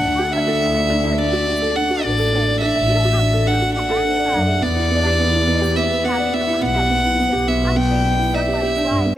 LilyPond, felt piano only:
\new Staff \with { instrumentName = "Felt piano" } { \time 4/4 \key e \dorian \tempo 4 = 105 d'16 fis'16 d'16 a'16 d'16 d''16 d'16 e''16 d'16 fis'16 d'16 a'16 d'16 fis'16 d'16 a'16 | d'16 d''16 d'16 e''16 d'16 fis'16 d'16 a'16 d'16 fis'16 d'16 a'16 d'16 d''16 d'16 e''16 | b16 e'16 b16 g'16 b16 e'16 b16 g'16 b16 b'16 b16 d''16 b16 e'16 b16 g'16 | b16 e'16 b16 g'16 b16 b'16 b16 d''16 b16 e'16 d''16 g'16 g'16 d'16 d'16 b16 | }